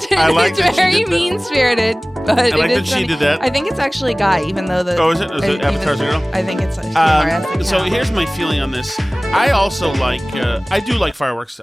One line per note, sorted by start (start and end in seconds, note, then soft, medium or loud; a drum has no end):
0.00 5.61 A4 medium
0.00 5.61 A5 medium
0.00 closed hi-hat soft
0.10 0.29 G1 medium
0.10 closed hi-hat medium
0.23 0.69 G3 medium
0.23 0.69 B3 medium
0.23 0.69 D4 medium
0.23 0.48 F#4 medium
0.23 0.48 G4 medium
0.23 0.69 A4 medium
0.23 0.48 B4 medium
0.23 0.69 F#5 medium
0.23 closed hi-hat soft
0.34 0.53 G2 medium
0.34 closed hi-hat medium
0.48 0.61 C#5 medium
0.48 closed hi-hat soft
0.58 0.68 G1 medium
0.58 closed hi-hat medium
0.72 0.90 G3 medium
0.72 0.90 B3 medium
0.72 0.90 D4 medium
0.72 0.82 F#4 medium
0.72 0.90 F#4 medium
0.72 0.83 G4 medium
0.72 0.90 A4 medium
0.72 0.83 C#5 medium
0.72 closed hi-hat soft
0.82 1.01 G2 medium
0.82 closed hi-hat medium
0.95 muted clean electric guitar stroke loud
0.95 closed hi-hat soft
1.06 1.16 G1 medium
1.06 muted clean electric guitar stroke soft
1.06 closed hi-hat medium
1.20 1.30 G3 medium
1.20 1.30 B3 medium
1.20 1.30 D4 medium
1.20 1.31 F#4 medium
1.20 1.31 A4 loud
1.20 muted fingered electric bass stroke soft
1.20 closed hi-hat soft
1.30 1.40 G2 medium
1.30 1.55 F#4 medium
1.30 1.55 G4 medium
1.30 1.55 B4 medium
1.30 closed hi-hat medium
1.44 1.52 B4 medium
1.44 closed hi-hat soft
1.54 1.64 G1 medium
1.54 1.74 G3 medium
1.54 1.74 B3 medium
1.54 1.74 D4 medium
1.54 1.74 F#4 medium
1.54 1.84 A4 medium
1.54 1.74 A4 loud
1.54 closed hi-hat medium
1.68 closed hi-hat soft
1.78 1.88 F#2 medium
1.78 1.97 E4 loud
1.78 1.97 F#4 loud
1.78 1.98 A4 loud
1.78 closed hi-hat medium
1.92 closed hi-hat soft
2.02 2.21 F#1 medium
2.02 closed hi-hat medium
2.16 2.61 F#3 medium
2.16 2.61 A3 medium
2.16 2.61 C#4 medium
2.16 2.40 E4 medium
2.16 2.61 E4 medium
2.16 2.40 F#4 medium
2.16 2.61 A4 medium
2.16 2.40 A4 medium
2.16 closed hi-hat soft
2.27 2.45 F#2 medium
2.27 closed hi-hat medium
2.40 closed hi-hat soft
2.50 2.60 F#1 medium
2.50 closed hi-hat medium
2.64 2.82 F#3 medium
2.64 2.82 A3 medium
2.64 2.82 C#4 medium
2.64 2.74 E4 medium
2.64 2.82 E4 medium
2.64 2.75 F#4 medium
2.64 2.82 A4 medium
2.64 2.75 A4 medium
2.64 closed hi-hat soft
2.74 2.93 F#2 medium
2.74 closed hi-hat medium
2.88 muted clean electric guitar stroke loud
2.88 closed hi-hat soft
2.98 3.08 F#1 medium
2.98 muted clean electric guitar stroke soft
2.98 closed hi-hat medium
3.12 3.22 F#3 medium
3.12 3.22 A3 medium
3.12 3.22 C#4 medium
3.12 3.23 E4 medium
3.12 3.23 A4 loud
3.12 muted fingered electric bass stroke soft
3.12 closed hi-hat soft
3.22 3.32 F#2 medium
3.22 3.46 E4 medium
3.22 3.47 F#4 medium
3.22 3.47 A4 medium
3.22 closed hi-hat medium
3.36 closed hi-hat soft
3.46 3.56 F#1 medium
3.46 3.66 F#3 medium
3.46 3.66 A3 medium
3.46 3.66 C#4 medium
3.46 3.66 E4 medium
3.46 3.66 A4 loud
3.46 closed hi-hat medium
3.60 3.73 C#5 medium
3.60 closed hi-hat soft
3.70 3.80 D2 medium
3.70 3.89 E4 loud
3.70 3.89 F#4 medium
3.70 3.90 C#5 loud
3.70 closed hi-hat medium
3.84 closed hi-hat soft
3.94 4.13 A1 medium
3.94 closed hi-hat medium
4.08 4.53 F#3 medium
4.08 4.53 D4 medium
4.08 4.32 E4 medium
4.08 4.53 E4 medium
4.08 4.32 F#4 medium
4.08 4.53 A4 medium
4.08 4.32 D5 medium
4.08 closed hi-hat soft
4.19 4.37 D2 medium
4.19 closed hi-hat medium
4.32 4.45 C#5 medium
4.32 closed hi-hat soft
4.43 4.52 A1 medium
4.43 closed hi-hat medium
4.56 4.74 F#3 medium
4.56 4.74 C#4 medium
4.56 4.74 D4 medium
4.56 4.67 E4 medium
4.56 4.75 E4 medium
4.56 4.67 F#4 medium
4.56 4.75 A4 medium
4.56 4.67 D5 medium
4.56 closed hi-hat soft
4.67 4.76 D2 medium
4.67 closed hi-hat medium
4.80 muted clean electric guitar stroke loud
4.80 closed hi-hat soft
4.90 5.00 A1 medium
4.90 muted clean electric guitar stroke soft
4.90 closed hi-hat medium
5.04 muted fingered electric bass stroke soft
5.04 closed hi-hat soft
5.14 5.24 D2 medium
5.14 5.39 E4 medium
5.14 5.39 F#4 medium
5.14 5.39 C#5 medium
5.14 closed hi-hat medium
5.28 5.36 F#3 medium
5.28 5.36 C#4 medium
5.28 5.36 D4 medium
5.28 5.36 E4 medium
5.28 5.37 A4 medium
5.28 closed hi-hat soft
5.38 5.48 A1 loud
5.38 5.61 G3 medium
5.38 5.61 B3 medium
5.38 5.61 D4 medium
5.38 5.62 E4 medium
5.38 5.62 A4 loud
5.38 closed hi-hat medium
5.52 closed hi-hat soft
5.62 5.72 A1 loud
5.62 5.95 G3 loud
5.62 5.95 B3 medium
5.62 5.95 D4 medium
5.62 5.81 E4 loud
5.62 5.95 E4 medium
5.62 5.81 G4 loud
5.62 11.12 A4 medium
5.62 5.82 A4 loud
5.62 5.95 A4 loud
5.62 5.82 D5 loud
5.62 11.12 A5 medium
5.62 kick loud
5.62 closed hi-hat medium
5.62 crash loud
5.62 ride medium
5.76 closed hi-hat soft
5.87 6.05 A2 medium
5.87 open hi-hat loud
5.87 ride medium
6.00 6.45 G3 medium
6.00 6.45 B3 medium
6.00 6.45 D4 medium
6.00 6.29 E4 medium
6.00 6.45 E4 medium
6.00 6.29 G4 medium
6.00 6.30 A4 medium
6.00 6.45 A4 medium
6.00 6.30 D5 medium
6.00 closed hi-hat soft
6.11 6.29 A1 medium
6.11 kick loud
6.11 clap loud
6.11 closed hi-hat medium
6.11 ride medium
6.25 closed hi-hat soft
6.34 6.44 A2 loud
6.34 open hi-hat loud
6.34 ride medium
6.48 6.66 G3 medium
6.48 6.66 B3 medium
6.48 6.66 D4 medium
6.48 6.67 E4 medium
6.48 6.67 A4 loud
6.48 closed hi-hat soft
6.59 6.77 A1 medium
6.59 6.72 E4 medium
6.59 6.72 G4 medium
6.59 6.72 A4 medium
6.59 6.73 D5 medium
6.59 kick loud
6.59 closed hi-hat medium
6.59 ride medium
6.72 closed hi-hat soft
6.82 6.92 A2 medium
6.82 muted clean electric guitar stroke soft
6.82 open hi-hat loud
6.82 ride medium
6.96 muted fingered electric bass stroke soft
6.96 closed hi-hat soft
7.07 7.16 A1 loud
7.07 kick loud
7.07 clap loud
7.07 closed hi-hat medium
7.07 ride medium
7.20 7.28 G3 medium
7.20 7.28 B3 medium
7.20 7.28 D4 medium
7.20 7.28 E4 medium
7.20 7.28 A4 medium
7.20 muted clean electric guitar stroke soft
7.20 closed hi-hat soft
7.30 7.40 A2 medium
7.30 7.89 G3 medium
7.30 7.89 B3 medium
7.30 7.89 D4 medium
7.30 7.89 A4 loud
7.30 7.89 F#5 medium
7.30 open hi-hat loud
7.30 ride medium
7.44 7.57 C#5 medium
7.44 muted clean electric guitar stroke medium
7.44 closed hi-hat soft
7.54 7.64 G2 loud
7.54 7.73 F#4 loud
7.54 7.73 G4 medium
7.54 7.74 B4 loud
7.54 7.74 D5 loud
7.54 kick loud
7.54 closed hi-hat medium
7.54 ride medium
7.68 closed hi-hat soft
7.79 7.97 G1 medium
7.79 open hi-hat loud
7.79 ride medium
7.92 8.37 G3 medium
7.92 8.37 B3 medium
7.92 8.37 D4 medium
7.92 8.21 F#4 loud
7.92 8.21 G4 medium
7.92 8.37 A4 medium
7.92 8.22 B4 medium
7.92 8.22 E5 medium
7.92 8.37 F#5 medium
7.92 closed hi-hat soft
8.03 8.21 G2 medium
8.03 kick loud
8.03 clap loud
8.03 closed hi-hat medium
8.03 ride medium
8.16 8.29 C#5 medium
8.16 closed hi-hat soft
8.27 8.36 G1 loud
8.27 open hi-hat loud
8.27 ride medium
8.40 8.58 G3 medium
8.40 8.58 B3 medium
8.40 8.58 D4 medium
8.40 8.59 F#4 medium
8.40 8.59 A4 loud
8.40 closed hi-hat soft
8.50 8.69 G2 medium
8.50 8.64 F#4 medium
8.50 8.64 G4 medium
8.50 8.64 B4 medium
8.50 8.64 D5 medium
8.50 kick loud
8.50 closed hi-hat medium
8.50 ride medium
8.64 closed hi-hat soft
8.74 8.84 G1 medium
8.74 muted clean electric guitar stroke soft
8.74 open hi-hat loud
8.74 ride medium
8.88 muted fingered electric bass stroke soft
8.88 clap soft
8.88 closed hi-hat soft
8.99 9.08 G2 loud
8.99 kick loud
8.99 clap loud
8.99 closed hi-hat medium
8.99 ride medium
9.12 9.20 G3 medium
9.12 9.20 B3 medium
9.12 9.20 D4 medium
9.12 9.20 F#4 medium
9.12 9.20 A4 medium
9.12 9.21 B4 medium
9.12 muted clean electric guitar stroke soft
9.12 kick medium
9.12 closed hi-hat soft
9.22 9.32 G1 medium
9.22 9.81 F#3 medium
9.22 9.81 A3 medium
9.22 9.81 C#4 medium
9.22 9.81 E4 medium
9.22 9.52 A4 medium
9.22 9.81 A4 loud
9.22 open hi-hat loud
9.22 ride medium
9.36 muted clean electric guitar stroke medium
9.36 closed hi-hat soft
9.46 9.56 F#2 loud
9.46 9.65 E4 loud
9.46 9.65 F#4 loud
9.46 9.65 A4 loud
9.46 9.66 C#5 loud
9.46 kick loud
9.46 closed hi-hat medium
9.46 ride medium
9.60 closed hi-hat soft
9.71 9.89 F#1 medium
9.71 open hi-hat loud
9.71 ride medium
9.84 10.29 F#3 medium
9.84 10.29 A3 medium
9.84 10.29 C#4 medium
9.84 10.13 E4 medium
9.84 10.29 E4 medium
9.84 10.13 F#4 medium
9.84 10.14 A4 medium
9.84 10.29 A4 loud
9.84 10.14 C#5 medium
9.84 closed hi-hat soft
9.95 10.13 F#2 medium
9.95 kick loud
9.95 clap loud
9.95 closed hi-hat medium
9.95 ride medium
10.08 closed hi-hat soft
10.19 10.28 F#1 loud
10.19 open hi-hat loud
10.19 ride medium
10.32 10.50 F#3 medium
10.32 10.50 A3 medium
10.32 10.50 C#4 medium
10.32 10.51 E4 medium
10.32 10.51 A4 loud
10.32 closed hi-hat soft
10.42 10.61 F#2 medium
10.42 10.56 E4 medium
10.42 10.56 F#4 medium
10.42 10.56 A4 medium
10.42 10.56 C#5 loud
10.42 kick loud
10.42 closed hi-hat medium
10.42 ride medium
10.56 closed hi-hat soft
10.66 10.76 F#1 medium
10.66 muted clean electric guitar stroke soft
10.66 open hi-hat loud
10.66 ride medium
10.80 muted fingered electric bass stroke soft
10.80 closed hi-hat soft
10.91 11.00 F#2 loud
10.91 kick loud
10.91 clap loud
10.91 closed hi-hat medium
10.91 ride medium
11.04 11.12 F#3 medium
11.04 11.12 A3 medium
11.04 11.12 C#4 medium
11.04 11.12 E4 medium
11.04 11.12 A4 medium
11.04 muted clean electric guitar stroke soft
11.04 closed hi-hat soft